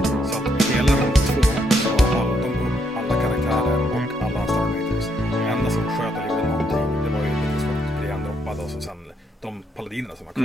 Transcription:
<<
  \new Staff \with { instrumentName = "FM electric piano" } { \time 4/4 \key d \major \tempo 4 = 108 << { r1 | r1 | r2 r8 a''8 fis''8 e''8 | r1 | } \\ { <cis' e' a' cis''>4 r8 <cis' e' a' cis''>4~ <cis' e' a' cis''>16 r8 <cis' e' a' cis''>16 <d' fis' b' cis''>8~ | <d' fis' b' cis''>4 r8 <d' fis' b' cis''>8 r16 <d' fis' b' cis''>4~ <d' fis' b' cis''>16 r8 | <cis' e' a' cis''>4 r8 <cis' e' a' cis''>4~ <cis' e' a' cis''>16 r8 <cis' e' a' cis''>8 r16 | <e' fis' a' d''>1 | } >> }
  \new Staff \with { instrumentName = "Analog synth pad" } { \time 4/4 \key d \major <cis e' a' cis''>2.~ <cis e' a' cis''>8 <d b>8~ | <d b>1 | <e a>1 | <d a e' fis'>1 | }
  \new Staff \with { instrumentName = "Clean electric guitar" } { \time 4/4 \key d \major a16 r8 b16 r16 a16 r16 b16 r16 b16 r16 a16 a16 r8 fis16 | r1 | r1 | r1 | }
  \new Staff \with { instrumentName = "Fretless electric bass" } { \clef bass \time 4/4 \key d \major cis,8 r16 cis,16 r16 cis,16 cis8 cis,8 r4 b,,8~ | b,,8 b,,8 r8 b,,8 d,8 d,8 b,16 r16 b,,16 bes,,16 | a,,8 r16 a,,16 r16 a,,16 a,8 a,,8 r4 ees,8 | d,1 | }
  \new DrumStaff \with { instrumentName = "Drums" } \drummode { \time 4/4 hh8 hh8 <hh sn>8 <hh bd>8 <hh bd>8 <hh bd>8 <hh sn>8 <hh bd>8 | r4 r4 r4 r4 | r4 r4 r4 r4 | r4 r4 r4 r4 | }
>>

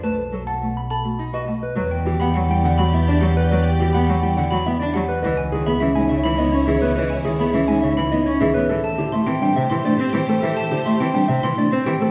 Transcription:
<<
  \new Staff \with { instrumentName = "Xylophone" } { \time 3/4 \key b \minor \tempo 4 = 104 a''16 r8 fis''16 r8 b''16 r4 r16 | \key e \minor r16 g''16 r16 b''16 fis''16 r8 b''16 r8 fis''16 r16 | r16 g''16 r16 b''16 fis''16 r8 b''16 r8 fis''16 r16 | dis''16 gis''16 r16 b''16 e''16 r8 b''16 r8 e''16 r16 |
dis''16 gis''16 r16 b''16 e''16 r8 b''16 r8 e''16 r16 | e''16 a''16 r16 c'''16 g''16 r8 c'''16 r8 g''16 r16 | e''16 a''16 r16 c'''16 g''16 r8 c'''16 r8 g''16 r16 | }
  \new Staff \with { instrumentName = "Clean electric guitar" } { \time 3/4 \key b \minor b'16 r16 a'16 a''16 r16 b''16 a''16 r8 dis''16 r16 b'16 | \key e \minor b'16 r16 g'16 fis''16 r16 g''16 fis''16 r16 e''16 d''16 r16 b'16 | b'16 r16 g'16 fis''16 r16 g''16 fis''16 r16 e''16 d''16 r16 b'16 | b'16 r16 gis'16 e''16 r16 gis''16 e''16 r16 dis''16 cis''16 r16 b'16 |
b'16 r16 gis'16 e''16 r16 gis''16 e''16 r16 dis''16 cis''16 r16 b'16 | a'16 r16 g'16 e''16 r16 g''16 e''16 r16 d''16 c''16 r16 a'16 | a'16 r16 g'16 e''16 r16 g''16 e''16 r16 d''16 c''16 r16 a'16 | }
  \new Staff \with { instrumentName = "Violin section" } { \time 3/4 \key b \minor r2. | \key e \minor <g' d''>2.~ | <g' d''>2~ <g' d''>8. r16 | <e' cis''>2.~ |
<e' cis''>2~ <e' cis''>8. r16 | <g' c''>2.~ | <g' c''>2~ <g' c''>8. r16 | }
  \new Staff \with { instrumentName = "Marimba" } { \time 3/4 \key b \minor r16 a'16 b'16 r8. a'16 fis'16 r16 b'16 fis''16 dis''16 | \key e \minor b'16 r16 fis'16 g'16 r16 e'16 d''16 fis'16 e'16 d'16 g'16 d''16 | b'16 r16 fis'16 g'16 r16 e'16 d''16 fis'16 e'16 d'16 g'16 d''16 | b'16 r16 e'16 gis'16 cis'16 dis'16 cis''16 e'16 dis'16 cis'16 gis'16 cis''16 |
b'16 r16 e'16 gis'16 cis'16 dis'16 cis''16 e'16 dis'16 cis'16 gis'16 cis''16 | a'16 a'16 e'16 g'16 c'16 d'16 c''16 e'16 d'16 c'16 g'16 c''16 | a'16 a'16 e'16 g'16 c'16 d'16 c''16 e'16 d'16 c'16 g'16 c''16 | }
  \new Staff \with { instrumentName = "Cello" } { \clef bass \time 3/4 \key b \minor a16 r16 fis16 r16 a16 r8 a16 dis'16 fis'16 a16 r16 | \key e \minor fis16 r16 e16 b16 fis16 g16 d16 fis16 b16 d'16 fis16 r16 | fis16 r16 e16 b16 fis16 g16 d16 fis16 b16 d'16 fis16 r16 | e16 r16 dis16 b16 e16 gis16 cis16 e16 b16 cis'16 e16 b16 |
e16 r16 dis16 b16 e16 gis16 cis16 e16 b16 cis'16 e16 b16 | e16 r16 d16 a16 e16 g16 c16 e16 a16 c'16 e16 a16 | e16 r16 d16 a16 e16 g16 c16 e16 a16 c'16 e16 a16 | }
  \new Staff \with { instrumentName = "Double bass section" } { \clef bass \time 3/4 \key b \minor b,,2. | \key e \minor e,2.~ | e,2. | cis,2.~ |
cis,2. | a,2.~ | a,2. | }
>>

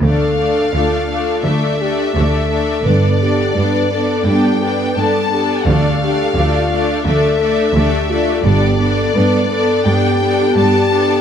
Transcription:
<<
  \new Staff \with { instrumentName = "Violin section" } { \time 4/4 \key d \dorian \tempo 4 = 85 f''2 e''2 | d''2 g''4 a''4 | f''2 e''2 | d''2 g''4 a''4 | }
  \new Staff \with { instrumentName = "Violin section" } { \time 4/4 \key d \dorian <a' d''>8 <a' d''>8 <a' d''>8 <a' d''>8 <a' d''>8 <a' d''>8 <a' d''>8 <a' d''>8 | <a' d''>8 <a' d''>8 <a' d''>8 <a' d''>8 <a' d''>8 <a' d''>8 <a' d''>8 <a' d''>8 | <a' d''>8 <a' d''>8 <a' d''>8 <a' d''>8 <a' d''>8 <a' d''>8 <a' d''>8 <a' d''>8 | <a' d''>8 <a' d''>8 <a' d''>8 <a' d''>8 <a' d''>8 <a' d''>8 <a' d''>8 <a' d''>8 | }
  \new Staff \with { instrumentName = "French horn section" } { \time 4/4 \key d \dorian a'4 f'4 a'8 g'8 a'4 | b'8 g'8 b'8 a'8 g'8 b'8 a'8 g'8 | a'8 g'8 f'4 a'4 g'8 f'8 | g'8 a'8 b'8 a'8 g'2 | }
  \new Staff \with { instrumentName = "Viola section" } { \time 4/4 \key d \dorian <a d'>8 <a d'>8 <a d'>8 <a d'>8 <a d'>8 <a d'>8 <a d'>8 <a d'>8 | <b d'>8 <b d'>8 <b d'>8 <b d'>8 <b d'>8 <b d'>8 <b d'>8 <b d'>8 | <a d'>8 <a d'>8 <a d'>8 <a d'>8 <a d'>8 <a d'>8 <a d'>8 <a d'>8 | <b d'>8 <b d'>8 <b d'>8 <b d'>8 <b d'>8 <b d'>8 <b d'>8 <b d'>8 | }
  \new Staff \with { instrumentName = "Cello section" } { \clef bass \time 4/4 \key d \dorian d,4 d,4 d,4 d,4 | g,4 g,4 g,4 g,4 | d,4 d,4 d,4 d,4 | g,4 g,4 g,4 g,4 | }
  \new Staff \with { instrumentName = "Double bass section" } { \clef bass \time 4/4 \key d \dorian d,4 r2. | g,,4 r2. | d,4 r2. | g,,4 r2. | }
>>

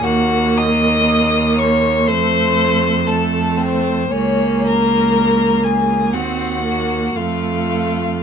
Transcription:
<<
  \new Staff \with { instrumentName = "Violin" } { \time 4/4 \key bes \minor \tempo 4 = 59 ges''8 ees'''4 des'''8 c'''4 a''8 c''8 | des''8 bes''4 aes''8 ges''4 f''4 | }
  \new Staff \with { instrumentName = "Violin" } { \time 4/4 \key bes \minor ges'8 ees''4 des''8 c''4 a'8 c'8 | des'8 bes'4 aes'8 ges'4 f'4 | }
  \new Staff \with { instrumentName = "Viola" } { \time 4/4 \key bes \minor bes2 a4 a4 | bes2 c'8 bes8 a4 | }
  \new Staff \with { instrumentName = "Cello" } { \clef bass \time 4/4 \key bes \minor ees,2 f,2 | des,2 ees,4 f,4 | }
>>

